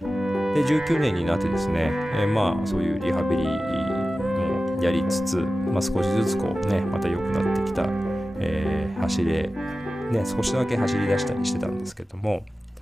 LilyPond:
<<
  \new Staff \with { instrumentName = "Flugelhorn" } { \time 5/4 \key g \major \tempo 4 = 101 b'4. a'8 b'4 b'4. r8 | c''8. e''4~ e''16 c''4 c''4. r8 | g'8. b'16 a'8 g'8 a'4 g'4 r4 | r4. g'16 a'16 b'4 g'8 g'4 r8 | }
  \new Staff \with { instrumentName = "Felt piano" } { \time 5/4 \key g \major b8 g'8 d'8 g'8 d'8 g'8 b8 b'8 b8 fis'8 | c'8 g'8 c'8 g'8 c'8 g'8 c'8 c''8 c'8 g'8 | c'8 g'8 c'8 g'8 c'8 g'8 c'8 c''8 c'8 g'8 | b8 g'8 d'8 g'8 d'8 g'8 b8 b'8 b8 fis'8 | }
  \new Staff \with { instrumentName = "French horn" } { \time 5/4 \key g \major d'2.~ d'8 r8 e'8 d'8 | c'4 c'1~ | c'1~ c'8 r8 | b1~ b4 | }
  \new Staff \with { instrumentName = "Cello" } { \clef bass \time 5/4 \key g \major g,4 d4 g,4 d4 g,4 | g,4 g,4 g,4 g,4 g,4 | g,4 g,4 g,4 g,4 g,4 | g,4 d4 g,4 d4 g,4 | }
>>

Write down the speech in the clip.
で、19年になってですね、えー、まあそういうリハビリもやりつつ、まあ少しずつこうね、また良くなってきた、えー、走れ、ね、少しだけ走り出したりしてたんですけども、